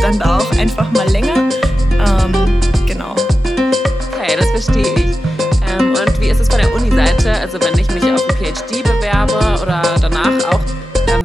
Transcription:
Already playing: nylon-string guitar A#4
0.12 shaker
0.24 sub bass F1, nylon-string guitar C4, darbuka dum
0.39 nylon-string guitar C5, darbuka ka, shaker
0.52 sub bass F1, nylon-string guitar F4, kick, shaker
0.68 shaker
0.80 darbuka dum
0.95 nylon-string guitar C5, darbuka ka, shaker
1.07 kick, shaker
1.22 nylon-string guitar F4, darbuka ka, shaker
1.35 nylon-string guitar C4
1.50 nylon-string guitar C5, shaker
1.63 sub bass F1, kick, cross-stick, darbuka dum, shaker
1.79 shaker
1.91 nylon-string guitar F4
2.06 nylon-string guitar F4, darbuka ka, darbuka tek, shaker
2.18 nylon-string guitar F4, kick, shaker
2.33 nylon-string guitar G4, darbuka ka, darbuka tek, shaker
2.47 nylon-string guitar F4
2.61 nylon-string guitar F4, darbuka ka, shaker
2.74 sub bass F1, nylon-string guitar F4, kick, shaker
2.90 shaker
3.17 nylon-string guitar C5, darbuka ka, shaker
3.29 kick, shaker
3.45 nylon-string guitar F4, darbuka ka, shaker
3.57 nylon-string guitar C4
3.72 nylon-string guitar C5, shaker
3.85 kick, cross-stick, shaker
4.00 darbuka ka, shaker
4.13 darbuka tek
4.28 nylon-string guitar C5, shaker
4.41 nylon-string guitar A#4, kick, shaker
4.56 shaker
4.68 sub bass F1, nylon-string guitar C4, darbuka dum
4.84 nylon-string guitar C5, darbuka ka, shaker
4.96 sub bass F1, nylon-string guitar F4, kick, shaker
5.12 shaker
5.24 darbuka dum
5.39 nylon-string guitar C5, darbuka ka, shaker
5.52 kick, shaker
5.67 nylon-string guitar F4, darbuka ka, shaker
5.79 nylon-string guitar C4
5.95 nylon-string guitar C5, shaker
6.07 sub bass F1, kick, cross-stick, darbuka dum, shaker
6.23 shaker
6.50 nylon-string guitar C5, darbuka ka, darbuka tek, shaker
6.63 nylon-string guitar A#4, kick, shaker
6.78 darbuka ka, darbuka tek, shaker
6.91 nylon-string guitar C4
7.06 nylon-string guitar C5, darbuka ka, shaker
7.18 sub bass F1, nylon-string guitar F4, kick, shaker
7.34 shaker
7.61 nylon-string guitar C5, darbuka ka, shaker
7.74 kick, shaker
7.89 nylon-string guitar F4, darbuka ka, shaker
8.02 nylon-string guitar C4
8.17 nylon-string guitar C5, shaker
8.29 kick, cross-stick, shaker
8.45 darbuka ka, shaker
8.56 darbuka tek
8.73 nylon-string guitar C5, shaker
8.85 nylon-string guitar A#4, kick, shaker
9.01 shaker
9.13 sub bass F1, nylon-string guitar C4, darbuka dum
9.28 nylon-string guitar C5, darbuka ka, shaker
9.41 sub bass F1, nylon-string guitar F4, kick, shaker
9.56 shaker
9.68 darbuka tek, darbuka dum
9.83 nylon-string guitar C5, darbuka ka, shaker
9.96 kick, shaker
10.12 nylon-string guitar F4, darbuka ka, shaker
10.24 nylon-string guitar C4
10.39 nylon-string guitar C5, shaker
10.52 kick, cross-stick, darbuka dum, shaker
10.68 shaker
10.95 sub bass F1, nylon-string guitar C5, darbuka ka, darbuka tek, shaker
11.07 sub bass D#1, nylon-string guitar A#4, shaker

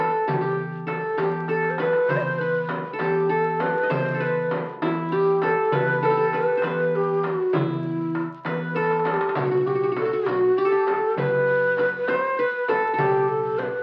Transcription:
Already playing: ney A4, qanun A4 B4
0.27 fretless electric bass E2, ney G4, qanun G4, darbuka dum, frame drum
0.34 ney F#4
0.41 qanun G4, ney G4
0.58 darbuka ka
0.87 qanun A4, ney A4, darbuka tek, frame drum
1.17 fretless electric bass E2, qanun G4, ney G4, darbuka tek, frame drum
1.48 ney A4, qanun A4, darbuka tek
1.63 darbuka ka
1.70 ney C5
1.78 qanun B4, ney C5, darbuka tek, frame drum
1.82 ney B4
1.93 darbuka ka
2.08 fretless electric bass E2, ney C5, qanun C5, darbuka dum, frame drum
2.17 ney D#5
2.22 ney C5
2.38 ney B4, qanun B4
2.69 darbuka tek, frame drum
2.93 qanun A4
2.99 fretless electric bass E2, qanun G4, ney G4, darbuka tek, frame drum
3.29 qanun A4, ney A4
3.60 ney B4, darbuka tek, frame drum
3.83 qanun D#5
3.90 fretless electric bass E2, qanun C5, ney C5, frame drum, darbuka dum
4.14 qanun A4
4.20 qanun B4, ney B4
4.51 darbuka tek, frame drum
4.81 fretless electric bass E2, qanun E4, ney F#4, darbuka tek, frame drum
4.88 ney E4
5.12 qanun G4, ney G4
5.42 qanun A4, ney B4, darbuka tek, frame drum
5.48 ney A4
5.72 fretless electric bass E2, qanun B4, ney B4, darbuka dum, frame drum
6.03 qanun A4, ney A4
6.10 qanun G4
6.17 qanun A4
6.32 qanun B4, ney B4, darbuka tek, frame drum
6.57 qanun C5
6.62 fretless electric bass E2, qanun B4, darbuka tek, frame drum
6.67 ney B4
6.95 ney G4
7.24 ney F#4, darbuka tek, frame drum
7.53 fretless electric bass E2, qanun E4, ney E4, frame drum, darbuka dum
7.86 darbuka ka
8.15 darbuka tek
8.45 fretless electric bass E2, qanun B4, ney B4, darbuka tek, frame drum
8.75 ney A4, qanun A4, darbuka tek
8.84 darbuka ka
8.91 darbuka tek
8.99 darbuka ka
9.05 ney G4, darbuka tek, frame drum
9.14 darbuka ka
9.21 darbuka tek
9.29 ney G4, darbuka ka
9.35 fretless electric bass B1, ney F#4, qanun F#4, frame drum, darbuka dum
9.45 qanun F#4
9.51 qanun F#4
9.61 qanun F#4
9.67 qanun F#4, ney G4
9.75 qanun F#4
9.83 qanun F#4
9.92 qanun F#4
9.96 qanun F#4, ney A4, darbuka tek, frame drum
10.05 qanun F#4
10.13 qanun F#4
10.26 fretless electric bass B1, ney F#4, qanun F#4, darbuka tek, frame drum
10.57 ney G4, qanun G4
10.65 qanun A4
10.72 qanun G4
10.87 ney A4, darbuka tek, frame drum
11.16 fretless electric bass F#2, qanun B4, ney C5, darbuka dum, frame drum
11.22 ney B4
11.77 qanun B4, darbuka tek, frame drum
12.08 ney C5, qanun C5, darbuka tek, frame drum
12.38 ney B4, qanun B4
12.68 ney A4, qanun A4, darbuka tek, frame drum
12.94 ney G4, qanun A4
12.98 fretless electric bass B1, qanun G4, frame drum, darbuka dum
13.28 ney A4
13.58 ney C5, frame drum
13.62 ney B4

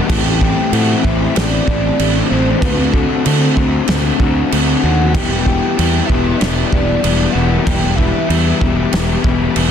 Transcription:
Already playing: soft synth lead F#5, string machine D6
0.08 fingered electric bass A1, overdriven electric guitar A2 E3 A3 C4 E4, string machine C4 G4 B5, soft synth lead G5, kick, crash
0.40 overdriven electric guitar A3 C4 E4, kick
0.72 fingered electric bass A2, overdriven electric guitar E3 A3 C4 E4, soft synth lead F#5, crash
1.02 fingered electric bass A1, overdriven electric guitar A3 C4 E4, soft synth lead E5, kick
1.34 fingered electric bass A1, overdriven electric guitar A2 E3 A3 C4 E4, soft synth lead D5, snare, crash
1.67 fingered electric bass A1, overdriven electric guitar A3 C4 E4, kick
1.99 fingered electric bass A1, overdriven electric guitar E3 A3 C4 E4, crash
2.29 fingered electric bass A1, overdriven electric guitar A3 C4 E4, soft synth lead C5
2.61 fingered electric bass D2, overdriven electric guitar D3 A3 C4 F#4, soft synth lead B4, string machine E5 B5 E6, kick, crash
2.92 overdriven electric guitar A3 C4 F#4, soft synth lead A4, kick
3.24 overdriven electric guitar D3 A3 C4 F#4, fingered electric bass D3, crash
3.56 fingered electric bass D2, overdriven electric guitar A3 C4 F#4, kick
3.88 fingered electric bass D2, overdriven electric guitar D3 A3 C4 F#4, snare, crash
4.20 fingered electric bass D2, overdriven electric guitar A3 C4 F#4, kick
4.51 fingered electric bass D2, overdriven electric guitar D3 A3 C4 F#4, crash
4.81 fingered electric bass D#2, overdriven electric guitar C4 F#4, soft synth lead F#5
4.85 overdriven electric guitar A3
5.12 fingered electric bass E1, overdriven electric guitar E3 G3 B3, string machine G4 A5 D6, soft synth lead G5, kick, crash
5.16 overdriven electric guitar E4
5.45 overdriven electric guitar G3 B3 E4, kick
5.76 fingered electric bass E2, overdriven electric guitar E3 G3 B3 E4, crash
6.05 overdriven electric guitar E4, soft synth lead E5
6.09 fingered electric bass E1, overdriven electric guitar G3 B3, kick
6.37 overdriven electric guitar E3 G3, soft synth lead D5
6.41 fingered electric bass E1, overdriven electric guitar B3 E4, snare, crash
6.71 fingered electric bass E1, overdriven electric guitar G3 B3 E4, kick
7.02 fingered electric bass E1, overdriven electric guitar E3 G3 B3 E4, crash
7.31 fingered electric bass E1, overdriven electric guitar B3 E4, soft synth lead F#5
7.36 overdriven electric guitar G3
7.62 overdriven electric guitar E3 G3, soft synth lead G5, string machine B5
7.66 fingered electric bass E1, overdriven electric guitar B3 E4, kick, crash
7.96 overdriven electric guitar G3 B3 E4, soft synth lead E5, kick
8.27 fingered electric bass E2, overdriven electric guitar E3 G3 B3 E4, crash
8.60 fingered electric bass E1, overdriven electric guitar G3 B3 E4, kick
8.91 fingered electric bass E1, overdriven electric guitar E3 G3 B3 E4, snare, crash
9.23 fingered electric bass E1, overdriven electric guitar G3 B3 E4, kick
9.54 fingered electric bass E1, overdriven electric guitar E3 G3 B3 E4, crash

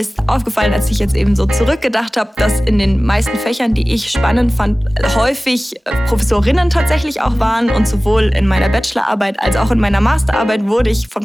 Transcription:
0.18 fingered electric bass G#1
0.60 fingered electric bass A#1, upright piano C4 D#4 G#4 C5, clean electric guitar C4 D#4 G#4
0.84 fingered electric bass G#1
1.06 fingered electric bass C2
1.48 upright piano C4 D#4 G#4 C5, clean electric guitar C4 D#4 G#4
2.37 fingered electric bass A#1, upright piano C4 D#4 G#4 C5, clean electric guitar C4 D#4 G#4
2.83 fingered electric bass C2
3.26 upright piano C4 D#4 G#4 C5, clean electric guitar C4 D#4 G#4
3.72 fingered electric bass A#1
4.14 fingered electric bass C#2, upright piano C#4 F4 A#4 C#5, clean electric guitar C#4 F4 A#4
4.39 fingered electric bass A#1
4.60 fingered electric bass G#1
5.02 upright piano C#4 F4 A#4 C#5, clean electric guitar C#4 F4 A#4
5.91 fingered electric bass A#1, clean electric guitar C#4 F4 A#4, upright piano C#4 F4 A#4 C#5
6.14 muted clean electric guitar stroke
6.37 fingered electric bass C#2
6.79 upright piano C#4 F4 A#4 C#5, clean electric guitar C#4 F4 A#4
7.25 fingered electric bass G#1
7.67 fingered electric bass A#1, upright piano C4 D#4 G#4 C5, clean electric guitar C4 D#4 G#4
7.92 fingered electric bass G#1
8.14 fingered electric bass C2
8.55 upright piano C4 D#4 G#4 C5, clean electric guitar C4 D#4 G#4
9.44 fingered electric bass A#1, upright piano C4 D#4 G#4 C5, clean electric guitar C4 D#4 G#4
9.91 fingered electric bass C2
10.32 upright piano C4 D#4 G#4 C5, clean electric guitar C4 D#4 G#4
10.79 fingered electric bass A#1

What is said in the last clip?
ist aufgefallen, als ich jetzt eben so zurückgedacht habe, dass in den meisten Fächern, die ich spannend fand, häufig äh, Professorinnen tatsächlich auch mhm. waren. Und sowohl in meiner Bachelorarbeit als auch in meiner Masterarbeit wurde ich von